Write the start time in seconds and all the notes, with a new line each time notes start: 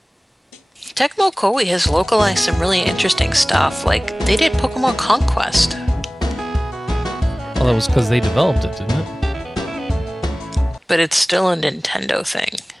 0.52 closed hi-hat
0.85 closed hi-hat
1.19 closed hi-hat
1.53 closed hi-hat
1.85 E2 B4 E5 G#5, kick, closed hi-hat
2.01 B4 E5 F#5, muted upright bass stroke, closed hi-hat
2.18 G#2 E3 G#3 B3 E4 B4 E5 F#5, snare, closed hi-hat
2.35 B3 E4 G#4 B4 E5 G#5, muted upright bass stroke, closed hi-hat
2.52 E2 B2 B4 E5 F#5, kick, closed hi-hat
2.68 F#4 B4 E5 G#5, muted upright bass stroke, closed hi-hat
2.85 A2 E3 G#3 B3 E4 G#4 B4 E5 G#5, snare, closed hi-hat
3.01 B3 E4 F#4 B4 E5 G#5, muted upright bass stroke, closed hi-hat
3.18 E2 G#2 E4 B4 E5 G#5, kick, closed hi-hat
3.35 C#4 B4 E5 B5, muted upright bass stroke, closed hi-hat
3.52 F#2 E3 G#3 B3 E4 B4 E5 G#5, snare, closed hi-hat
3.69 B3 C#4 E4 B4 E5 G#5, muted upright bass stroke, closed hi-hat
3.85 E2 B2 B3 B4 E5 B5, kick, closed hi-hat
4.03 G#3 B4 E5 G#5, muted upright bass stroke, closed hi-hat
4.19 B1 E3 G#3 B3 E4 B4 E5 G#5, snare, closed hi-hat
4.36 B3 E4 B4 E5 G#5, closed hi-hat
4.53 E2 B4 E5 G#5, kick, closed hi-hat
4.70 B4 E5 G#5, muted upright bass stroke, closed hi-hat
4.86 C2 E3 G#3 B3 E4 B4 E5 G#5, snare, closed hi-hat
5.03 B3 E4 B4 E5 G#5, closed hi-hat
5.20 B1 B2 B4 E5 G#5, kick, closed hi-hat
5.37 B4 E5 G#5, closed hi-hat
5.53 A1 E3 G#3 B3 E4 B4 E5 B5, snare, closed hi-hat
5.70 B3 E4 B4 E5 G#5, muted upright bass stroke, closed hi-hat
5.87 G#1 E2 B4 E5 G#5, kick, closed hi-hat
6.04 B4 E5 G#5, muted upright bass stroke, closed hi-hat
6.21 C#2 E3 G#3 B3 E4 B4 E5 G#5, snare, closed hi-hat
6.37 B3 E4 G#4 B4 E5 G#5, muted upright bass stroke, closed hi-hat
6.54 B1 B2 B4 E5 G#5, kick, closed hi-hat
6.72 F#4 B4 E5 B5, muted upright bass stroke, closed hi-hat
6.88 A#1 E3 G#3 B3 E4 G#4 B4 E5 G#5, snare
7.05 B3 E4 F#4 B4 E5 G#5, snare
7.22 A1 A2 E4 C#5 E5 A5, kick, closed hi-hat
7.38 C#4 C#5 E5 G#5, muted upright bass stroke, closed hi-hat
7.54 B1 E3 A3 C#4 E4 C#5 E5 F#5, snare, closed hi-hat
7.71 C#4 E4 C#5 E5 A5, muted upright bass stroke, closed hi-hat
7.88 C#2 E2 B3 C#5 E5 A5, kick, closed hi-hat
8.05 A3 C#5 E5 A5, muted upright bass stroke, closed hi-hat
8.21 E2 E3 A3 C#4 E4 C#5 G#5, snare, closed hi-hat
8.38 C#4 E4 C#5 E5 F#5, muted upright bass stroke, closed hi-hat
8.54 A2 C#5 E5 A5, kick, closed hi-hat
8.71 C#5 E5 G#5, muted upright bass stroke, closed hi-hat
8.87 G#2 E3 A3 C#4 E4 C#5 E5 A5, snare, closed hi-hat
9.04 C#4 E4 C#5 E5 A5, muted upright bass stroke, closed hi-hat
9.21 E2 C#3 G4 C#5 E5 A5, kick, closed hi-hat
9.34 E4 C#5
9.39 E5 A5, muted upright bass stroke, closed hi-hat
9.45 B3
9.56 A2 E3 A3 C#4 E4 G4 E5 A5, snare, closed hi-hat
9.67 E4
9.72 C#4 E4 C#5 E5 A5, muted upright bass stroke, closed hi-hat
9.79 B3
9.89 E2 A2 A3 C#5 E5 A5, kick, closed hi-hat
10.06 C#5 E5 G#5, muted upright bass stroke, closed hi-hat
10.22 C#2 E3 A3 C#4 E4 C#5 E5 A5, snare, closed hi-hat
10.39 C#5 E5 B5, muted upright bass stroke, closed hi-hat
10.56 B1 E2 C#5 E5 A5, kick, closed hi-hat
10.73 C#5 E5 A5, muted upright bass stroke, closed hi-hat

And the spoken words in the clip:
Tecmo Koei has localized some really interesting stuff. Like they did Pokemon Conquest. Well, that was because they developed it, didn't it? But it's still a Nintendo thing.